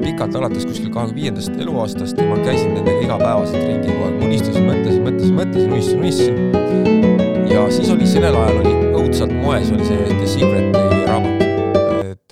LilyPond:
\new Staff \with { instrumentName = "Nylon-string guitar" } { \time 3/4 \key e \minor \tempo 4 = 91 << { e'2~ e'8 r8 | \key e \major gis'8 a'8 b'16 cis''16 dis''8 cis''8 b'8 | a'16 b'16 cis''16 a'4.~ a'16 r8 | fis'8 gis'8 a'16 b'16 cis''8 b'8 a'8 |
gis'16 a'16 b'16 gis'4.~ gis'16 r8 | \key e \minor b'8 c''8 d''16 e''16 fis''8 e''8 d''8 | } \\ { \tuplet 3/2 { e8 g8 b8 a8 b8 g8 b8 g8 b8 } | e16 gis16 b16 gis16 b16 gis16 b16 gis16 b16 cis'16 gis16 b16 | a,16 cis'16 fis16 cis'16 fis'16 cis'16 fis16 cis'16 fis'16 gis'16 fis'16 cis'16 | b,16 fis16 dis'16 fis16 a16 fis16 dis'16 fis16 a16 b16 a16 fis16 |
e,16 b,16 e'16 b,16 gis16 b,16 e'16 b,16 gis16 a16 gis16 b,16 | g,16 e'16 g16 e'16 g'16 e'16 g16 e'16 g'16 a'16 g'16 e'16 | } >> }